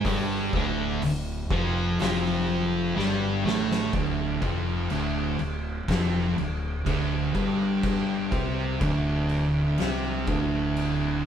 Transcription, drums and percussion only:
0.05 kick loud
0.05 open hi-hat medium
0.53 kick loud
1.02 open hi-hat medium
1.50 kick loud
1.99 snare loud
1.99 open hi-hat medium
2.99 snare medium
3.47 snare medium
3.71 snare medium
3.93 kick loud
3.93 crash medium
4.42 kick loud
4.42 crash medium
4.90 crash medium
5.39 crash medium
5.88 kick loud
5.88 snare loud
5.88 crash medium
6.38 crash medium
6.86 kick loud
6.86 crash medium
7.35 kick loud
7.35 crash medium
7.83 kick loud
7.83 crash medium
8.32 kick loud
8.32 crash medium
8.81 kick loud
8.81 crash medium
9.29 crash medium
9.78 snare loud
9.78 crash medium
10.27 kick loud
10.27 crash medium
10.76 crash medium

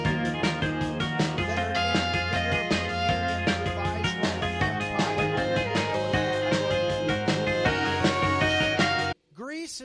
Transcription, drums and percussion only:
0.05 kick loud
0.05 closed hi-hat medium
0.25 closed hi-hat medium
0.43 snare loud
0.43 closed hi-hat medium
0.62 kick medium
0.62 closed hi-hat medium
0.81 kick medium
0.81 closed hi-hat medium
1.00 kick medium
1.00 snare soft
1.00 closed hi-hat medium
1.19 snare loud
1.19 closed hi-hat medium
1.38 kick medium
1.38 open hi-hat medium
1.57 closed hi-hat medium
1.76 closed hi-hat medium
1.94 snare loud
1.94 closed hi-hat medium
2.14 kick medium
2.14 closed hi-hat medium
2.33 kick medium
2.33 closed hi-hat medium
2.51 kick medium
2.51 closed hi-hat medium
2.71 snare loud
2.71 closed hi-hat medium
2.89 open hi-hat medium
3.08 kick loud
3.08 closed hi-hat medium
3.28 closed hi-hat medium
3.47 snare loud
3.47 closed hi-hat medium
3.66 kick medium
3.66 closed hi-hat medium
3.85 kick medium
3.85 closed hi-hat medium
4.04 kick medium
4.04 snare soft
4.04 closed hi-hat medium
4.23 snare loud
4.23 closed hi-hat medium
4.42 kick medium
4.42 open hi-hat medium
4.61 kick loud
4.61 closed hi-hat medium
4.81 closed hi-hat medium
4.99 snare loud
4.99 closed hi-hat medium
5.18 kick medium
5.18 closed hi-hat medium
5.37 kick medium
5.37 closed hi-hat medium
5.56 kick medium
5.56 snare soft
5.56 closed hi-hat medium
5.75 snare medium
5.75 closed hi-hat medium
5.94 open hi-hat medium
6.13 kick loud
6.13 closed hi-hat medium
6.33 closed hi-hat medium
6.52 snare medium
6.52 closed hi-hat medium
6.70 kick medium
6.70 closed hi-hat medium
6.90 kick medium
6.90 closed hi-hat medium
7.08 kick medium
7.08 snare soft
7.08 closed hi-hat medium
7.28 snare loud
7.28 closed hi-hat medium
7.47 kick medium
7.47 open hi-hat medium
7.66 kick loud
7.66 crash loud
7.85 hi-hat pedal medium
7.85 open hi-hat medium
8.04 snare loud
8.04 hi-hat pedal medium
8.04 open hi-hat medium
8.22 kick medium
8.22 hi-hat pedal medium
8.22 open hi-hat medium
8.41 kick medium
8.41 hi-hat pedal medium
8.41 open hi-hat medium
8.60 kick medium
8.60 snare soft
8.60 hi-hat pedal medium
8.60 open hi-hat medium
8.79 snare loud
8.79 hi-hat pedal medium
8.79 open hi-hat loud
8.99 hi-hat pedal medium
8.99 open hi-hat medium

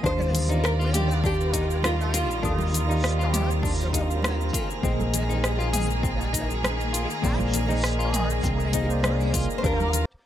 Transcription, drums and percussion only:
0.04 kick loud
0.04 cabasa soft
0.19 high conga medium
0.19 cabasa soft
0.33 closed hi-hat medium
0.33 low conga medium
0.33 cabasa medium
0.49 low conga medium
0.49 cabasa soft
0.65 cross-stick loud
0.65 cabasa soft
0.81 cabasa soft
0.94 closed hi-hat loud
0.94 mid tom medium
0.94 cabasa medium
1.11 cabasa soft
1.24 kick loud
1.24 cabasa soft
1.41 cabasa soft
1.54 kick medium
1.54 closed hi-hat loud
1.54 cabasa medium
1.70 cabasa soft
1.83 cross-stick loud
1.83 high conga medium
1.83 cabasa soft
2.01 cabasa soft
2.14 closed hi-hat loud
2.14 cabasa medium
2.31 cabasa soft
2.43 kick loud
2.43 cabasa soft
2.58 high conga loud
2.58 cabasa soft
2.74 closed hi-hat medium
2.74 low conga medium
2.74 cabasa medium
2.89 low conga medium
2.89 cabasa soft
3.04 cross-stick loud
3.04 cabasa soft
3.21 cabasa soft
3.33 closed hi-hat medium
3.33 mid tom medium
3.33 high conga medium
3.33 cabasa medium
3.51 cabasa soft
3.63 kick loud
3.63 cabasa soft
3.81 cabasa soft
3.93 kick medium
3.93 closed hi-hat medium
3.93 cabasa medium
4.11 cabasa soft
4.22 cross-stick loud
4.22 high conga medium
4.22 cabasa soft
4.41 cabasa soft
4.53 kick loud
4.53 closed hi-hat medium
4.53 cabasa medium
4.70 cabasa soft
4.83 kick loud
4.83 cabasa soft
5.00 high conga medium
5.00 cabasa soft
5.14 closed hi-hat medium
5.14 low conga medium
5.14 cabasa medium
5.29 low conga medium
5.29 cabasa soft
5.44 cross-stick loud
5.44 cabasa soft
5.60 cabasa soft
5.73 closed hi-hat medium
5.73 mid tom medium
5.73 high conga medium
5.73 cabasa medium
5.90 cabasa soft
6.03 kick loud
6.03 cabasa soft
6.21 cabasa soft
6.33 kick medium
6.33 closed hi-hat medium
6.33 cabasa medium
6.50 cabasa soft
6.63 cross-stick loud
6.63 high conga medium
6.63 cabasa soft
6.80 cabasa soft
6.94 closed hi-hat medium
6.94 cabasa medium
7.10 cabasa soft
7.24 kick loud
7.24 cabasa soft
7.39 high conga loud
7.39 cabasa soft
7.54 closed hi-hat medium
7.54 low conga medium
7.54 cabasa medium
7.69 low conga medium
7.69 cabasa soft
7.84 cross-stick medium
7.84 cabasa soft
8.00 cabasa soft
8.14 closed hi-hat medium
8.14 mid tom medium
8.14 cabasa medium
8.30 cabasa soft
8.44 kick loud
8.44 cabasa soft
8.60 cabasa soft
8.73 kick medium
8.73 closed hi-hat medium
8.73 cabasa medium
8.90 cabasa soft
9.03 cross-stick loud
9.03 high conga medium
9.03 cabasa soft
9.20 cabasa soft
9.34 kick loud
9.34 closed hi-hat medium
9.34 cabasa medium
9.50 cabasa soft
9.64 kick loud
9.64 cabasa soft
9.80 high conga medium
9.80 cabasa soft
9.93 closed hi-hat medium
9.93 low conga medium
9.93 cabasa medium

